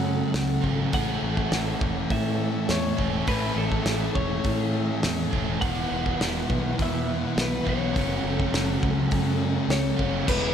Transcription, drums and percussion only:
0.34 snare, open hi-hat
0.64 kick
0.93 kick, open hi-hat
1.37 kick
1.52 snare, open hi-hat
1.81 kick
2.10 kick, open hi-hat
2.69 snare, open hi-hat
2.99 kick
3.27 kick, open hi-hat
3.72 kick
3.86 snare, open hi-hat
4.15 kick
4.44 kick, open hi-hat
5.03 snare, open hi-hat
5.33 kick
5.61 kick, open hi-hat
6.06 kick
6.21 snare, open hi-hat
6.50 kick
6.79 kick, open hi-hat
7.38 snare, open hi-hat
7.67 kick
7.96 kick, open hi-hat
8.40 kick
8.54 snare, open hi-hat
8.83 kick
9.11 kick, open hi-hat
9.70 snare, open hi-hat
9.99 kick
10.28 kick, crash

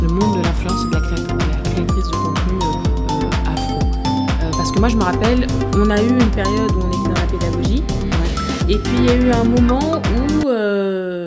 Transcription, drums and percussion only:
0.09 closed hi-hat
0.21 mid tom, open hi-hat
0.33 closed hi-hat
0.45 kick, clap, closed hi-hat
0.57 closed hi-hat
0.69 open hi-hat
0.81 closed hi-hat
0.93 kick, closed hi-hat
1.05 closed hi-hat
1.17 open hi-hat, high conga
1.29 closed hi-hat, high conga
1.41 kick, clap, closed hi-hat
1.53 closed hi-hat
1.65 mid tom, open hi-hat
1.77 closed hi-hat, high conga
1.89 kick, closed hi-hat
2.01 closed hi-hat
2.13 open hi-hat
2.25 closed hi-hat
2.37 kick, clap, closed hi-hat
2.49 closed hi-hat
2.61 open hi-hat
2.73 closed hi-hat
2.85 kick, closed hi-hat
2.97 closed hi-hat
3.09 open hi-hat, high conga
3.21 closed hi-hat, high conga
3.33 kick, clap, closed hi-hat
3.45 closed hi-hat
3.57 open hi-hat
3.69 closed hi-hat, high conga
3.81 kick, closed hi-hat
3.93 closed hi-hat
4.05 mid tom, open hi-hat
4.17 closed hi-hat
4.29 kick, clap, closed hi-hat
4.41 closed hi-hat
4.53 open hi-hat
4.65 closed hi-hat
4.77 kick, closed hi-hat
4.89 closed hi-hat
5.01 open hi-hat, high conga
5.13 closed hi-hat, high conga
5.25 kick, clap, closed hi-hat
5.37 closed hi-hat
5.49 mid tom, open hi-hat
5.61 closed hi-hat, high conga
5.73 kick, closed hi-hat
5.85 closed hi-hat
5.97 open hi-hat
6.09 closed hi-hat
6.21 kick, clap, closed hi-hat
6.33 closed hi-hat
6.45 open hi-hat
6.57 closed hi-hat
6.69 kick, closed hi-hat
6.81 closed hi-hat
6.93 open hi-hat, high conga
7.05 closed hi-hat, high conga
7.17 kick, clap, closed hi-hat
7.29 closed hi-hat
7.41 mid tom, open hi-hat
7.53 closed hi-hat, high conga
7.65 kick, closed hi-hat
7.77 closed hi-hat
7.89 mid tom, open hi-hat
8.01 closed hi-hat
8.13 kick, clap, closed hi-hat
8.25 snare, closed hi-hat
8.37 open hi-hat
8.49 snare, closed hi-hat
8.61 kick, closed hi-hat
8.73 closed hi-hat
8.85 open hi-hat, high conga
8.97 closed hi-hat, high conga
9.09 kick, clap, closed hi-hat
9.21 closed hi-hat
9.33 mid tom, open hi-hat
9.45 closed hi-hat, high conga
9.57 kick, closed hi-hat
9.69 closed hi-hat, high woodblock
9.81 open hi-hat
9.93 closed hi-hat, high woodblock
10.05 kick, clap, closed hi-hat
10.17 closed hi-hat
10.29 open hi-hat

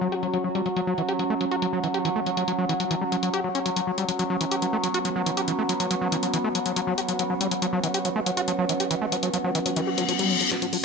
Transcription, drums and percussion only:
0.12 closed hi-hat
0.23 closed hi-hat
0.34 closed hi-hat
0.55 closed hi-hat
0.66 closed hi-hat
0.76 closed hi-hat
0.98 closed hi-hat
1.09 closed hi-hat
1.19 closed hi-hat
1.41 closed hi-hat
1.51 closed hi-hat
1.62 closed hi-hat
1.84 closed hi-hat
1.94 closed hi-hat
2.05 closed hi-hat
2.26 closed hi-hat
2.37 closed hi-hat
2.48 closed hi-hat
2.69 closed hi-hat
2.80 closed hi-hat
2.91 closed hi-hat
3.12 closed hi-hat
3.23 closed hi-hat
3.34 closed hi-hat
3.55 closed hi-hat
3.66 closed hi-hat
3.76 closed hi-hat
3.98 closed hi-hat
4.09 closed hi-hat
4.19 closed hi-hat
4.41 closed hi-hat
4.51 closed hi-hat
4.62 closed hi-hat
4.84 closed hi-hat
4.94 closed hi-hat
5.05 closed hi-hat
5.26 closed hi-hat
5.37 closed hi-hat
5.48 closed hi-hat
5.69 closed hi-hat
5.80 closed hi-hat
5.91 closed hi-hat
6.12 closed hi-hat
6.23 closed hi-hat
6.34 closed hi-hat
6.55 closed hi-hat
6.66 closed hi-hat
6.76 closed hi-hat
6.98 closed hi-hat
7.09 closed hi-hat
7.19 closed hi-hat
7.41 closed hi-hat
7.51 closed hi-hat
7.62 closed hi-hat
7.84 closed hi-hat
7.94 closed hi-hat
8.05 closed hi-hat
8.26 closed hi-hat
8.37 closed hi-hat
8.48 closed hi-hat
8.69 closed hi-hat
8.80 closed hi-hat
8.91 closed hi-hat
9.12 closed hi-hat
9.23 closed hi-hat
9.34 closed hi-hat
9.55 closed hi-hat
9.66 closed hi-hat
9.76 closed hi-hat
9.98 closed hi-hat
10.09 closed hi-hat
10.19 closed hi-hat
10.41 closed hi-hat
10.51 cross-stick, snare, closed hi-hat
10.62 closed hi-hat
10.73 open hi-hat

